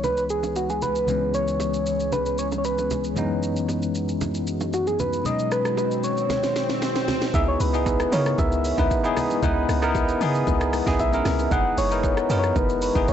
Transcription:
Already playing: tine electric piano C#2 E3 G#3 B3 D#4, ambient pad E3 G#3 B3 C#4 G#4
0.04 soft synth lead B4, high bongo, low bongo, low conga, shaker
0.17 soft synth lead B4, shaker
0.30 soft synth lead G#4, shaker
0.43 low bongo, shaker
0.56 soft synth lead F#4, high bongo, shaker
0.70 soft synth lead G#4, low bongo, shaker
0.82 soft synth lead B4, high bongo, low conga, shaker
0.96 shaker
1.07 tine electric piano C#2 E3 G#3 B3 C#4, low conga, shaker
1.34 soft synth lead C#5, shaker
1.48 shaker
1.60 high bongo, shaker
1.74 shaker
1.86 shaker
2.00 shaker
2.12 soft synth lead B4, high bongo, low bongo, low conga, shaker
2.26 soft synth lead B4, shaker
2.38 soft synth lead C#5, shaker
2.52 low bongo, shaker
2.58 soft synth lead C#5
2.65 soft synth lead B4, high bongo, shaker
2.78 low bongo, shaker
2.91 high bongo, low conga, shaker
3.04 shaker
3.15 tine electric piano F#2 E3 G#3 B3 C#4 D#4, ambient pad E3 D#4 F#4, low conga, shaker
3.43 shaker
3.56 shaker
3.69 high bongo, shaker
3.82 shaker
3.95 shaker
4.09 shaker
4.21 high bongo, low bongo, low conga, shaker
4.35 shaker
4.47 shaker
4.61 low bongo, shaker
4.73 soft synth lead F#4, high bongo, shaker
4.87 soft synth lead G#4, low bongo, shaker
4.99 soft synth lead B4, high bongo, low conga, shaker
5.13 shaker
5.24 tine electric piano B2 F#3 G#3 C#4 D#4, ambient pad D#3 C#4, soft synth lead D#5, swell, low conga, shaker
5.39 shaker
5.52 soft synth lead B4, cross-stick, shaker
5.65 cross-stick, shaker
5.77 soft synth lead B4, high bongo, shaker
5.91 shaker
6.04 soft synth lead C#5, shaker
6.17 shaker
6.30 snare, high bongo, low bongo, low conga, shaker
6.43 snare, shaker
6.56 snare, shaker
6.69 snare, low bongo, shaker
6.82 snare, high bongo, shaker
6.96 snare, low bongo, shaker
7.08 snare, high bongo, low conga, shaker
7.22 snare, low bongo, shaker
7.34 log drum bass C#2, ambient pad C#3 E3 G#3 B3 C#4, tine electric piano B3 D#4 E4 G#4, soft synth lead E5, kick, low conga, shaker
7.48 soft synth lead C#5
7.60 log drum bass C#2, soft synth lead B4, open hi-hat, shaker
7.73 tine electric piano B3 D#4 E4 G#4, shaker
7.86 kick, high bongo, shaker
8.00 cross-stick, shaker
8.12 log drum bass C#3, tine electric piano B3 D#4 E4 A#4, soft synth lead C#5, open hi-hat, shaker
8.26 cross-stick, shaker
8.38 log drum bass C#2, soft synth lead E5, kick, high bongo, low bongo, low conga, shaker
8.52 shaker
8.65 open hi-hat, shaker
8.78 log drum bass C#2, tine electric piano B3 D#4 E4 B4, kick, low bongo, shaker
8.91 kick, high bongo, shaker
9.04 tine electric piano B3 D#4 E4 G#4, shaker
9.17 cross-stick, open hi-hat, high bongo, low conga, shaker
9.30 low bongo, shaker
9.42 log drum bass C#2, tine electric piano B3 D#4 E4 B4, ambient pad C#4, kick, low conga, shaker
9.69 log drum bass C#2, cross-stick, open hi-hat, shaker
9.82 tine electric piano B3 D#4 E4 A#4, cross-stick, shaker
9.95 kick, high bongo, shaker
10.09 shaker
10.21 log drum bass C#3, tine electric piano B3 D#4 E4 G#4, open hi-hat, shaker
10.35 shaker
10.47 log drum bass C#2, kick, high bongo, low bongo, low conga, shaker
10.61 cross-stick, shaker
10.73 cross-stick, open hi-hat, shaker
10.86 log drum bass C#2, tine electric piano B3 D#4 E4 G#4, kick, snare, low bongo, shaker
10.99 log drum bass B1, soft synth lead E5, kick, high bongo, shaker
11.12 tine electric piano B3 C#4 E4 A#4, shaker
11.25 log drum bass C#2, cross-stick, snare, open hi-hat, high bongo, low conga, shaker
11.39 low bongo, shaker
11.51 log drum bass F#1, ambient pad E3 F#3 F#4, tine electric piano B3 D#4 E4 G#4, soft synth lead F#5, kick, low conga, shaker
11.78 log drum bass F#1, soft synth lead C#5, open hi-hat, shaker
11.91 tine electric piano B3 D#4 E4 A#4, shaker
12.03 kick, high bongo, shaker
12.17 cross-stick, shaker
12.29 log drum bass F#2, tine electric piano B3 D#4 E4 A#4, open hi-hat, shaker
12.39 soft synth lead C#5
12.43 cross-stick, shaker
12.56 log drum bass F#1, soft synth lead B4, kick, high bongo, low bongo, low conga, shaker
12.69 shaker
12.82 soft synth lead B4, open hi-hat, shaker
12.95 log drum bass F#1, tine electric piano B3 D#4 E4 G#4, kick, low bongo, shaker
13.08 soft synth lead C#5, kick, high bongo, shaker

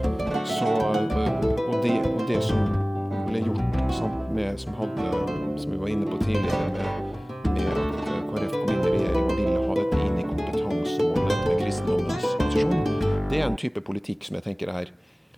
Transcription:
0.03 upright bass D2, nylon-string guitar F#3 A4 D5, muted nylon-string guitar stroke
0.19 upright bass D2, nylon-string guitar D5
0.25 nylon-string guitar D3 A3 D4 F#4, upright bass D3
0.30 nylon-string guitar D3 A3 D4 F#4 F#5
0.34 nylon-string guitar D3 A3 D4 F#4
0.49 nylon-string guitar A3 D4 F#4 E5
0.56 nylon-string guitar D3 A3 D4 F#4
0.61 nylon-string guitar D3 A3 D4 F#4 F#5
0.65 nylon-string guitar D3 A3 D4 F#4
0.75 nylon-string guitar A5
0.80 upright bass D3, nylon-string guitar A3 D4 F#4 G5
0.94 nylon-string guitar E3 F#5, muted nylon-string guitar stroke
1.10 upright bass D2, nylon-string guitar D3 D5
1.26 upright bass C2, nylon-string guitar C3 E3 G3 C4 E4 G4 E5
1.41 upright bass C2, nylon-string guitar G3 C4 E4 A4
1.50 upright bass C3
1.56 nylon-string guitar B4, muted nylon-string guitar stroke
1.72 nylon-string guitar G3 C4 E4 B4
1.87 nylon-string guitar C3 E3 G3 C4 E4 C5
2.03 upright bass C3, nylon-string guitar G3 C4 E4 B4
2.19 nylon-string guitar B2 C5, muted nylon-string guitar stroke
2.34 upright bass G#1, nylon-string guitar A2 G3 C4 E4 A4
2.49 upright bass G1, nylon-string guitar G2 D3 G3 B3 G4
2.64 upright bass G1, nylon-string guitar B3 G4
2.74 upright bass G2
2.80 muted nylon-string guitar stroke
2.95 nylon-string guitar G3 B3 G4
3.10 nylon-string guitar D3 G3 B3 G4
3.26 upright bass G2, nylon-string guitar G3 B3 G4
3.41 nylon-string guitar A2, muted nylon-string guitar stroke
3.56 upright bass B1, nylon-string guitar B2 G3 B3 G4
3.72 upright bass C2, nylon-string guitar C3 E3 G3 C4 E4
3.89 nylon-string guitar F#4
3.97 upright bass A1
4.03 nylon-string guitar E3 G3 C4 E4 G4
4.13 upright bass C2
4.19 nylon-string guitar G3 C4 E4
4.35 muted nylon-string guitar stroke
4.66 nylon-string guitar B2
4.81 nylon-string guitar C3 G3 C4 E4
4.97 upright bass D2, nylon-string guitar D3 A3 D4 F#4 D5
5.12 nylon-string guitar B4
5.20 upright bass C2
5.27 nylon-string guitar D3 A3 D4 F#4 C5
5.36 upright bass D2
5.42 nylon-string guitar A3 D4 F#4
5.59 muted nylon-string guitar stroke
5.90 nylon-string guitar E3
6.05 nylon-string guitar F#3 A3 D4 F#4
6.21 upright bass G1, nylon-string guitar G2, muted nylon-string guitar stroke
6.34 nylon-string guitar C5
6.42 upright bass E1, nylon-string guitar D3 G3 B3 G4
6.47 nylon-string guitar D3 G3 B3 G4 D5
6.51 nylon-string guitar B2 D3 G3 B3 G4
6.59 upright bass G1
6.67 nylon-string guitar G3 B3 G4
6.74 nylon-string guitar D3 G3 B3 G4
6.78 nylon-string guitar D3 G3 B3 G4
6.83 nylon-string guitar B2 D3 G3 B3 G4
6.98 nylon-string guitar G3 B3 G4
7.13 nylon-string guitar B2, muted nylon-string guitar stroke
7.29 nylon-string guitar C3
7.45 upright bass D2, nylon-string guitar D3, muted nylon-string guitar stroke
7.59 nylon-string guitar G4
7.66 upright bass C2, nylon-string guitar D3 A3 D4 F#4
7.71 nylon-string guitar D3 A3 D4 F#4
7.75 nylon-string guitar D3 A3 D4 F#4 A4
7.83 upright bass D2
7.90 nylon-string guitar D3 A3 D4 F#4 A#4
7.96 nylon-string guitar D3 A3 D4 F#4
8.01 nylon-string guitar D3 A3 D4 F#4
8.05 nylon-string guitar D3 A3 D4 F#4 A4
8.21 nylon-string guitar A3 D4 F#4
8.36 nylon-string guitar E3 D5, muted nylon-string guitar stroke
8.52 nylon-string guitar D3 B4
8.67 upright bass C2, nylon-string guitar C3 E3 G3 C4 E4 G4 C5
8.83 nylon-string guitar A4
8.91 upright bass A1
8.99 nylon-string guitar E3 G3 C4 E4 G4
9.07 upright bass C2
9.14 nylon-string guitar G3 C4 E4 B4
9.29 nylon-string guitar C5, muted nylon-string guitar stroke
9.45 nylon-string guitar G3 C4 E4
9.62 nylon-string guitar G4
9.76 nylon-string guitar B4
9.91 upright bass D2, nylon-string guitar D3 F#3 A3 D4 F#4
10.08 nylon-string guitar F#4
10.16 upright bass C2
10.23 nylon-string guitar D3 A3 D4 F#4
10.31 upright bass D2
10.38 nylon-string guitar A3 D4 F#4 G#4
10.53 nylon-string guitar A4, muted nylon-string guitar stroke
10.68 nylon-string guitar A3 D4 F#4
10.85 nylon-string guitar F#4
10.99 nylon-string guitar A4
11.14 upright bass G1, nylon-string guitar G2 B2 D3 G3 B3 G4 B4
11.30 nylon-string guitar C5
11.39 upright bass E1
11.46 nylon-string guitar D3 G3 B3 G4 A4
11.54 upright bass G1
11.60 nylon-string guitar G3 B3 F#4 G4
11.77 nylon-string guitar G4, muted nylon-string guitar stroke
11.87 nylon-string guitar A4
11.99 nylon-string guitar G4
12.08 nylon-string guitar B2 G3 B3 F#4 G4
12.23 nylon-string guitar C3 G3 B3 G4 B4
12.38 upright bass D2, nylon-string guitar D3 A3 D4 F#4 C5
12.55 nylon-string guitar A4
12.62 upright bass C2
12.69 nylon-string guitar D3 A3 D4 F#4
12.78 upright bass G#1
12.85 nylon-string guitar A3 D4 F#4 G4
13.01 upright bass G1, nylon-string guitar G2 G3 D4 A4, muted nylon-string guitar stroke
13.31 nylon-string guitar G3 D4 G4
13.46 nylon-string guitar G3 D4 G4

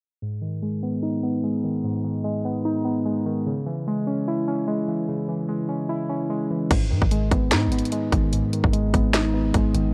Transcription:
0.22 synth keys G#2
0.42 synth keys D#3
0.62 synth keys G#3
0.83 synth keys B3
1.03 synth keys D#4
1.23 synth keys B3
1.44 synth keys G#3
1.64 synth keys D#3
1.84 synth keys G#2
2.04 synth keys D#3
2.24 synth keys G#3
2.45 synth keys B3
2.65 synth keys D#4
2.85 synth keys B3
3.05 synth keys G#3
3.26 synth keys D#3
3.46 synth keys C#3
3.66 synth keys E3
3.87 synth keys G#3
4.07 synth keys C#4
4.28 synth keys E4
4.48 synth keys C#4
4.68 synth keys G#3
4.88 synth keys E3
5.08 synth keys C#3
5.28 synth keys E3
5.49 synth keys G#3
5.69 synth keys C#4
5.89 synth keys E4
6.09 synth keys C#4
6.30 synth keys G#3
6.50 synth keys E3
6.71 808-style bass G#1, synth keys G#2, kick, closed hi-hat, crash
6.90 808-style bass G#2, synth keys D#3
7.02 808-style bass G#1, kick
7.11 synth keys G#3, closed hi-hat
7.31 808-style bass G#1, synth keys B3, kick, closed hi-hat
7.51 808-style bass G#2, synth keys D#4, finger snap, snare, closed hi-hat
7.67 808-style bass G#1
7.72 synth keys B3, closed hi-hat
7.79 closed hi-hat
7.85 closed hi-hat
7.92 synth keys G#3, closed hi-hat
8.12 808-style bass G#1, synth keys D#3, kick, closed hi-hat
8.33 synth keys G#2, closed hi-hat
8.53 synth keys D#3, closed hi-hat
8.64 808-style bass G#1, kick
8.73 synth keys G#3, closed hi-hat
8.94 808-style bass G#1, synth keys B3, kick, closed hi-hat
9.13 synth keys D#4, finger snap, snare, closed hi-hat
9.34 synth keys B3
9.54 808-style bass G#1, synth keys G#3, kick, closed hi-hat
9.74 808-style bass G#1, synth keys D#3, closed hi-hat

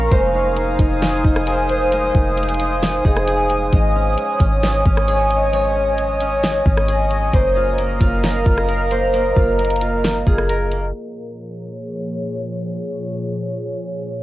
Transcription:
Already playing: harp A#3 C#4 A#4 C#5, ambient pad F5
0.12 808-style bass F1, harp G#3 C5, ambient pad C5 G#5 D#6, kick, closed hi-hat
0.34 harp D#4
0.57 harp G#3, closed hi-hat
0.79 808-style bass F1, harp D#4, kick, closed hi-hat
1.02 snare, closed hi-hat
1.25 808-style bass F1, harp D#4, kick
1.36 cross-stick
1.47 harp G#4 A#4, closed hi-hat
1.69 harp G#3 C5, closed hi-hat
1.92 harp G#3 A#4, closed hi-hat
2.14 808-style bass F1, harp D#4, kick
2.37 harp G#3, closed hi-hat
2.43 closed hi-hat
2.49 closed hi-hat
2.54 closed hi-hat
2.60 harp D#4, closed hi-hat
2.82 snare, closed hi-hat
3.05 808-style bass F1, harp D#4 G#4, kick
3.16 cross-stick
3.27 harp G#4, closed hi-hat
3.50 harp G#3, closed hi-hat
3.72 808-style bass G#1, harp G#3 D#5, ambient pad C#5 D#5, kick, closed hi-hat
3.95 harp C#4
4.18 harp G#3, closed hi-hat
4.40 808-style bass G#1, harp C#4, kick, closed hi-hat
4.63 snare, closed hi-hat
4.85 808-style bass G#1, harp C#4, kick
4.97 cross-stick
5.07 harp G#4 C#5, closed hi-hat
5.30 harp G#3 D#5, closed hi-hat
5.52 harp G#3 C#5, closed hi-hat
5.76 harp C#4
5.98 harp G#3, closed hi-hat
6.20 harp C#4, closed hi-hat
6.43 snare, closed hi-hat
6.66 808-style bass G#1, harp C#4, kick
6.77 cross-stick
6.88 harp G#4, closed hi-hat
7.11 harp G#3, closed hi-hat
7.33 808-style bass F#1, harp A#3 C5, ambient pad A#4 F5 A#5, kick, closed hi-hat
7.56 harp F4
7.78 harp A#3, closed hi-hat
8.01 808-style bass F#1, harp F4, kick, closed hi-hat
8.24 snare, closed hi-hat
8.46 808-style bass F#1, harp F4, kick
8.58 cross-stick
8.69 harp A#4, closed hi-hat
8.91 harp A#3 C5, closed hi-hat
9.13 harp A#3 A#4, closed hi-hat
9.36 808-style bass F#1, harp F4, kick
9.59 harp A#3, closed hi-hat
9.65 closed hi-hat
9.70 closed hi-hat
9.76 closed hi-hat
9.81 harp F4, closed hi-hat
10.04 snare, closed hi-hat
10.27 808-style bass F#1, harp F4 G#4, kick
10.38 cross-stick
10.49 harp A#4, closed hi-hat
10.72 harp A#3, closed hi-hat
10.94 ambient pad A#2 F3 G#4 C#5

